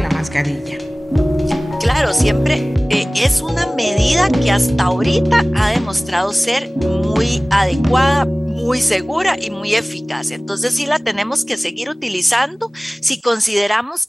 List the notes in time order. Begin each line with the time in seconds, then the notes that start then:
Already playing: D#2 D#3 D#4 F4 F#4 C#5
0.10 finger snap, snare, closed hi-hat
0.31 closed hi-hat
0.45 closed hi-hat
0.66 closed hi-hat
0.80 closed hi-hat
1.11 D#3 D#4 F4
1.16 C#2 F#4 D#5, kick, closed hi-hat
1.39 closed hi-hat
1.50 G#5, finger snap, snare, closed hi-hat
1.71 C#5 A#5, closed hi-hat
1.86 C#2, kick, closed hi-hat
2.08 A#4 F#5, closed hi-hat
2.17 C#2 C#3 B3 D#4, kick
2.22 F#4 C#5, closed hi-hat
2.58 closed hi-hat
2.76 kick, closed hi-hat
2.93 finger snap, snare, closed hi-hat
3.13 closed hi-hat
3.25 kick, closed hi-hat
3.48 A#1 B4 G#5, closed hi-hat
3.60 A#4 F#5, closed hi-hat
3.83 F#4 D#5
3.98 B1 F4 C#5, kick, closed hi-hat
4.18 D#4 B4, closed hi-hat
4.28 B2 B3 D#4
4.33 B1 A4 C#5, finger snap, snare, closed hi-hat
4.55 closed hi-hat
4.69 C#2, closed hi-hat
4.91 closed hi-hat
4.99 D#3 A#3 F4
5.04 D#2 F#4 C#5, closed hi-hat
5.25 closed hi-hat
5.40 closed hi-hat
5.58 kick, closed hi-hat
5.75 finger snap, snare, closed hi-hat
5.96 closed hi-hat
6.09 closed hi-hat
6.31 closed hi-hat
6.44 closed hi-hat
6.66 closed hi-hat
6.76 D#3 A#3 F4
6.80 D#2 F#4 C#5, closed hi-hat
7.03 closed hi-hat
7.15 C#2, finger snap, snare, closed hi-hat
7.37 closed hi-hat
7.51 D2, closed hi-hat
7.72 D#3, closed hi-hat
7.78 A#3
7.84 D#2 F4, snare, floor tom
7.91 F#4
7.98 C#5